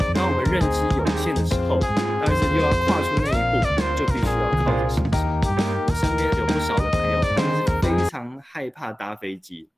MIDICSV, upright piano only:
0, 0, Header, 1, 2, 480
1, 0, Start_track
1, 0, Key_signature, -3, "major"
1, 0, Tempo, 450789
1, 1616, Time_signature, 4, 2, 24, 8
1, 8614, End_track
2, 0, Start_track
2, 0, Title_t, "Upright piano"
2, 0, Program_c, 0, 0
2, 162, Note_on_c, 0, 60, 65
2, 163, Note_on_c, 0, 63, 62
2, 165, Note_on_c, 0, 68, 60
2, 168, Note_on_c, 0, 71, 59
2, 221, Note_on_c, 0, 72, 71
2, 246, Note_off_c, 0, 71, 0
2, 552, Note_off_c, 0, 60, 0
2, 552, Note_off_c, 0, 63, 0
2, 553, Note_off_c, 0, 68, 0
2, 581, Note_off_c, 0, 72, 0
2, 653, Note_on_c, 0, 60, 71
2, 656, Note_on_c, 0, 63, 63
2, 657, Note_on_c, 0, 72, 78
2, 658, Note_on_c, 0, 68, 60
2, 1038, Note_off_c, 0, 60, 0
2, 1040, Note_off_c, 0, 63, 0
2, 1040, Note_off_c, 0, 68, 0
2, 1040, Note_off_c, 0, 72, 0
2, 1132, Note_on_c, 0, 63, 61
2, 1132, Note_on_c, 0, 72, 68
2, 1135, Note_on_c, 0, 60, 56
2, 1136, Note_on_c, 0, 68, 58
2, 1518, Note_off_c, 0, 63, 0
2, 1518, Note_off_c, 0, 72, 0
2, 1519, Note_off_c, 0, 60, 0
2, 1520, Note_off_c, 0, 68, 0
2, 1604, Note_on_c, 0, 60, 83
2, 1605, Note_on_c, 0, 65, 74
2, 1610, Note_on_c, 0, 68, 75
2, 1610, Note_on_c, 0, 72, 87
2, 1994, Note_off_c, 0, 60, 0
2, 1995, Note_off_c, 0, 65, 0
2, 1997, Note_off_c, 0, 68, 0
2, 1998, Note_off_c, 0, 72, 0
2, 2095, Note_on_c, 0, 68, 67
2, 2096, Note_on_c, 0, 60, 69
2, 2097, Note_on_c, 0, 65, 61
2, 2100, Note_on_c, 0, 72, 68
2, 2480, Note_off_c, 0, 68, 0
2, 2481, Note_off_c, 0, 60, 0
2, 2481, Note_off_c, 0, 65, 0
2, 2483, Note_off_c, 0, 72, 0
2, 2573, Note_on_c, 0, 60, 68
2, 2574, Note_on_c, 0, 65, 62
2, 2574, Note_on_c, 0, 72, 74
2, 2578, Note_on_c, 0, 68, 62
2, 2960, Note_off_c, 0, 60, 0
2, 2960, Note_off_c, 0, 65, 0
2, 2960, Note_off_c, 0, 72, 0
2, 2962, Note_off_c, 0, 68, 0
2, 3048, Note_on_c, 0, 60, 73
2, 3050, Note_on_c, 0, 68, 62
2, 3053, Note_on_c, 0, 65, 74
2, 3055, Note_on_c, 0, 72, 88
2, 3437, Note_off_c, 0, 60, 0
2, 3438, Note_off_c, 0, 68, 0
2, 3440, Note_off_c, 0, 65, 0
2, 3441, Note_off_c, 0, 72, 0
2, 3534, Note_on_c, 0, 60, 67
2, 3537, Note_on_c, 0, 62, 61
2, 3537, Note_on_c, 0, 65, 63
2, 3538, Note_on_c, 0, 70, 74
2, 3920, Note_off_c, 0, 60, 0
2, 3922, Note_off_c, 0, 62, 0
2, 3922, Note_off_c, 0, 65, 0
2, 3922, Note_off_c, 0, 70, 0
2, 4019, Note_on_c, 0, 65, 67
2, 4022, Note_on_c, 0, 60, 59
2, 4022, Note_on_c, 0, 62, 57
2, 4025, Note_on_c, 0, 70, 68
2, 4403, Note_off_c, 0, 65, 0
2, 4404, Note_off_c, 0, 60, 0
2, 4404, Note_off_c, 0, 62, 0
2, 4405, Note_off_c, 0, 70, 0
2, 4500, Note_on_c, 0, 60, 63
2, 4500, Note_on_c, 0, 62, 60
2, 4501, Note_on_c, 0, 65, 60
2, 4501, Note_on_c, 0, 70, 70
2, 4883, Note_off_c, 0, 60, 0
2, 4883, Note_off_c, 0, 62, 0
2, 4884, Note_off_c, 0, 65, 0
2, 4884, Note_off_c, 0, 70, 0
2, 4970, Note_on_c, 0, 60, 63
2, 4971, Note_on_c, 0, 70, 65
2, 4972, Note_on_c, 0, 62, 56
2, 4975, Note_on_c, 0, 65, 63
2, 5358, Note_off_c, 0, 60, 0
2, 5358, Note_off_c, 0, 70, 0
2, 5359, Note_off_c, 0, 62, 0
2, 5360, Note_off_c, 0, 65, 0
2, 5454, Note_on_c, 0, 63, 76
2, 5456, Note_on_c, 0, 58, 81
2, 5458, Note_on_c, 0, 70, 86
2, 5461, Note_on_c, 0, 67, 78
2, 5840, Note_off_c, 0, 58, 0
2, 5840, Note_off_c, 0, 63, 0
2, 5842, Note_off_c, 0, 70, 0
2, 5843, Note_off_c, 0, 67, 0
2, 5939, Note_on_c, 0, 63, 59
2, 5940, Note_on_c, 0, 67, 57
2, 5941, Note_on_c, 0, 70, 72
2, 5942, Note_on_c, 0, 58, 69
2, 6322, Note_off_c, 0, 63, 0
2, 6322, Note_off_c, 0, 67, 0
2, 6323, Note_off_c, 0, 58, 0
2, 6323, Note_off_c, 0, 70, 0
2, 6419, Note_on_c, 0, 58, 63
2, 6420, Note_on_c, 0, 63, 58
2, 6420, Note_on_c, 0, 70, 71
2, 6422, Note_on_c, 0, 67, 55
2, 6801, Note_off_c, 0, 58, 0
2, 6802, Note_off_c, 0, 63, 0
2, 6802, Note_off_c, 0, 70, 0
2, 6803, Note_off_c, 0, 67, 0
2, 6896, Note_on_c, 0, 58, 73
2, 6896, Note_on_c, 0, 70, 80
2, 6897, Note_on_c, 0, 67, 67
2, 6898, Note_on_c, 0, 63, 74
2, 7279, Note_off_c, 0, 58, 0
2, 7280, Note_off_c, 0, 63, 0
2, 7280, Note_off_c, 0, 67, 0
2, 7280, Note_off_c, 0, 70, 0
2, 7375, Note_on_c, 0, 63, 60
2, 7377, Note_on_c, 0, 60, 65
2, 7379, Note_on_c, 0, 72, 77
2, 7382, Note_on_c, 0, 68, 65
2, 7758, Note_off_c, 0, 63, 0
2, 7759, Note_off_c, 0, 60, 0
2, 7761, Note_off_c, 0, 72, 0
2, 7762, Note_off_c, 0, 68, 0
2, 7852, Note_on_c, 0, 72, 82
2, 7853, Note_on_c, 0, 60, 64
2, 7854, Note_on_c, 0, 63, 62
2, 7854, Note_on_c, 0, 68, 59
2, 8236, Note_off_c, 0, 72, 0
2, 8237, Note_off_c, 0, 60, 0
2, 8238, Note_off_c, 0, 63, 0
2, 8238, Note_off_c, 0, 68, 0
2, 8332, Note_on_c, 0, 60, 67
2, 8334, Note_on_c, 0, 71, 65
2, 8336, Note_on_c, 0, 63, 57
2, 8336, Note_on_c, 0, 68, 58
2, 8395, Note_on_c, 0, 72, 70
2, 8410, Note_off_c, 0, 71, 0
2, 8614, Note_off_c, 0, 60, 0
2, 8614, Note_off_c, 0, 63, 0
2, 8614, Note_off_c, 0, 68, 0
2, 8614, Note_off_c, 0, 72, 0
2, 8614, End_track
0, 0, End_of_file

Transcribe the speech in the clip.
当我们认知有限的时候，但是又要跨出那一步，就必须要靠着信心。我身边有不少的朋友，他们是非常害怕搭飞机。